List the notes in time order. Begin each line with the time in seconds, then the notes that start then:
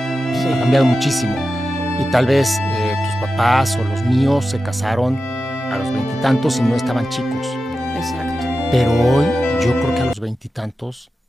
Already playing: C3 E4 E5 G5
0.29 F5
0.93 G5
1.36 F2 D4 D5 A5
1.82 A4
2.28 G2 E4 E5 A5
3.23 E4 G5
4.17 B3
5.10 C3 C4 G4 E5
5.78 D5
5.99 A3 A4
6.45 B3 E5
6.89 C4 G4 C5
7.31 A4
7.74 E2 C4 G4 G5
7.98 A5
8.18 G5
8.38 F5
8.58 D4 B4
9.01 G5
9.42 C4 E5
9.84 F5